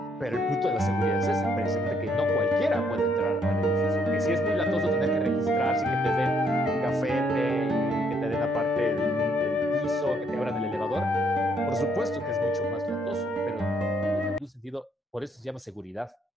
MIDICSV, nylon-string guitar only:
0, 0, Header, 1, 2, 480
1, 0, Start_track
1, 0, Key_signature, -2, "minor"
1, 0, Tempo, 930233
1, 401, Time_signature, 6, 3, 24, 8
1, 401, Tempo, 859599
1, 1361, Tempo, 910470
1, 1841, Tempo, 810811
1, 3761, Tempo, 831025
1, 4721, Tempo, 865801
1, 7121, Tempo, 931677
1, 7601, Tempo, 842697
1, 8061, End_track
2, 0, Start_track
2, 0, Title_t, "Nylon-string guitar"
2, 0, Program_c, 0, 24
2, 0, Note_on_c, 0, 50, 42
2, 0, Note_on_c, 0, 57, 39
2, 164, Note_off_c, 0, 57, 0
2, 169, Note_on_c, 0, 57, 32
2, 172, Note_on_c, 0, 66, 38
2, 383, Note_off_c, 0, 50, 0
2, 383, Note_off_c, 0, 57, 0
2, 384, Note_off_c, 0, 66, 0
2, 405, Note_on_c, 0, 43, 59
2, 533, Note_on_c, 0, 70, 49
2, 651, Note_on_c, 0, 62, 48
2, 719, Note_off_c, 0, 70, 0
2, 773, Note_on_c, 0, 58, 46
2, 837, Note_off_c, 0, 62, 0
2, 890, Note_on_c, 0, 70, 51
2, 955, Note_off_c, 0, 58, 0
2, 1006, Note_on_c, 0, 62, 46
2, 1073, Note_off_c, 0, 70, 0
2, 1122, Note_on_c, 0, 50, 44
2, 1191, Note_off_c, 0, 62, 0
2, 1243, Note_on_c, 0, 70, 48
2, 1314, Note_off_c, 0, 50, 0
2, 1369, Note_on_c, 0, 62, 53
2, 1437, Note_off_c, 0, 70, 0
2, 1491, Note_on_c, 0, 58, 51
2, 1559, Note_off_c, 0, 62, 0
2, 1616, Note_on_c, 0, 70, 52
2, 1682, Note_off_c, 0, 58, 0
2, 1734, Note_on_c, 0, 62, 49
2, 1801, Note_off_c, 0, 70, 0
2, 1821, Note_off_c, 0, 43, 0
2, 1846, Note_off_c, 0, 62, 0
2, 1848, Note_on_c, 0, 43, 61
2, 1974, Note_on_c, 0, 70, 55
2, 2098, Note_on_c, 0, 63, 52
2, 2165, Note_off_c, 0, 70, 0
2, 2227, Note_on_c, 0, 58, 50
2, 2285, Note_off_c, 0, 63, 0
2, 2343, Note_on_c, 0, 70, 55
2, 2409, Note_off_c, 0, 58, 0
2, 2464, Note_on_c, 0, 63, 52
2, 2527, Note_off_c, 0, 70, 0
2, 2583, Note_on_c, 0, 55, 54
2, 2647, Note_off_c, 0, 63, 0
2, 2702, Note_on_c, 0, 70, 61
2, 2766, Note_off_c, 0, 55, 0
2, 2818, Note_on_c, 0, 63, 60
2, 2885, Note_off_c, 0, 70, 0
2, 2936, Note_on_c, 0, 58, 56
2, 3002, Note_off_c, 0, 63, 0
2, 3060, Note_on_c, 0, 70, 64
2, 3118, Note_off_c, 0, 58, 0
2, 3173, Note_on_c, 0, 63, 51
2, 3240, Note_off_c, 0, 70, 0
2, 3258, Note_off_c, 0, 43, 0
2, 3284, Note_off_c, 0, 63, 0
2, 3291, Note_on_c, 0, 48, 62
2, 3410, Note_on_c, 0, 69, 54
2, 3528, Note_on_c, 0, 63, 55
2, 3597, Note_off_c, 0, 69, 0
2, 3652, Note_on_c, 0, 57, 50
2, 3718, Note_off_c, 0, 63, 0
2, 3772, Note_on_c, 0, 69, 57
2, 3839, Note_off_c, 0, 57, 0
2, 3894, Note_on_c, 0, 63, 52
2, 3956, Note_off_c, 0, 69, 0
2, 3984, Note_off_c, 0, 48, 0
2, 4005, Note_off_c, 0, 63, 0
2, 4014, Note_on_c, 0, 49, 64
2, 4134, Note_on_c, 0, 69, 44
2, 4249, Note_on_c, 0, 67, 47
2, 4316, Note_off_c, 0, 69, 0
2, 4365, Note_on_c, 0, 57, 49
2, 4434, Note_off_c, 0, 67, 0
2, 4489, Note_on_c, 0, 69, 46
2, 4554, Note_off_c, 0, 57, 0
2, 4610, Note_on_c, 0, 67, 38
2, 4678, Note_off_c, 0, 69, 0
2, 4707, Note_off_c, 0, 49, 0
2, 4727, Note_off_c, 0, 67, 0
2, 4730, Note_on_c, 0, 50, 48
2, 4851, Note_on_c, 0, 69, 42
2, 4969, Note_on_c, 0, 66, 44
2, 5036, Note_off_c, 0, 69, 0
2, 5089, Note_on_c, 0, 57, 38
2, 5155, Note_off_c, 0, 66, 0
2, 5209, Note_on_c, 0, 69, 39
2, 5276, Note_off_c, 0, 57, 0
2, 5326, Note_on_c, 0, 66, 36
2, 5397, Note_off_c, 0, 69, 0
2, 5445, Note_on_c, 0, 62, 38
2, 5517, Note_off_c, 0, 66, 0
2, 5568, Note_on_c, 0, 69, 37
2, 5637, Note_off_c, 0, 62, 0
2, 5692, Note_on_c, 0, 66, 38
2, 5760, Note_off_c, 0, 69, 0
2, 5813, Note_on_c, 0, 57, 36
2, 5884, Note_off_c, 0, 66, 0
2, 5928, Note_on_c, 0, 69, 41
2, 6005, Note_off_c, 0, 57, 0
2, 6058, Note_on_c, 0, 66, 36
2, 6122, Note_off_c, 0, 69, 0
2, 6152, Note_off_c, 0, 50, 0
2, 6174, Note_off_c, 0, 66, 0
2, 6181, Note_on_c, 0, 43, 49
2, 6291, Note_on_c, 0, 70, 40
2, 6412, Note_on_c, 0, 62, 44
2, 6476, Note_off_c, 0, 70, 0
2, 6525, Note_on_c, 0, 58, 38
2, 6594, Note_off_c, 0, 62, 0
2, 6648, Note_on_c, 0, 70, 44
2, 6708, Note_off_c, 0, 58, 0
2, 6763, Note_on_c, 0, 62, 35
2, 6829, Note_off_c, 0, 70, 0
2, 6876, Note_on_c, 0, 50, 38
2, 6949, Note_off_c, 0, 62, 0
2, 6998, Note_on_c, 0, 70, 36
2, 7071, Note_off_c, 0, 50, 0
2, 7118, Note_on_c, 0, 62, 38
2, 7194, Note_off_c, 0, 70, 0
2, 7243, Note_on_c, 0, 58, 39
2, 7313, Note_off_c, 0, 62, 0
2, 7370, Note_on_c, 0, 70, 44
2, 7437, Note_off_c, 0, 58, 0
2, 7491, Note_on_c, 0, 62, 35
2, 7557, Note_off_c, 0, 70, 0
2, 7584, Note_off_c, 0, 43, 0
2, 7603, Note_off_c, 0, 62, 0
2, 7611, Note_on_c, 0, 43, 45
2, 7735, Note_on_c, 0, 72, 38
2, 7858, Note_on_c, 0, 63, 40
2, 7920, Note_off_c, 0, 72, 0
2, 7975, Note_on_c, 0, 60, 38
2, 8039, Note_off_c, 0, 63, 0
2, 8061, Note_off_c, 0, 43, 0
2, 8061, Note_off_c, 0, 60, 0
2, 8061, End_track
0, 0, End_of_file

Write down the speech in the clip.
Pero el punto de la seguridad es ese, precisamente que no cualquiera puede entrar al edificio. Que si es muy latoso tener que registrarse y que te den un gafete y que te den aparte el, piso, que te abran el elevador, por supuesto que es mucho más latoso, pero en algún sentido, por eso se llama seguridad.